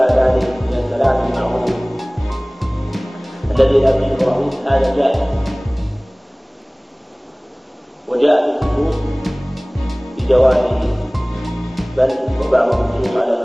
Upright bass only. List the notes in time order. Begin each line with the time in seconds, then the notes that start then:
0.28 G#1
0.73 G#1
1.04 A#1
1.68 A#1
2.62 G#1
3.44 G1
3.57 G#1
4.20 F#1
5.33 G#1
5.78 G#1
8.62 G#1
9.26 F#1
10.39 G#1
10.84 G#1
11.15 A#1
11.78 A#1
12.72 G#1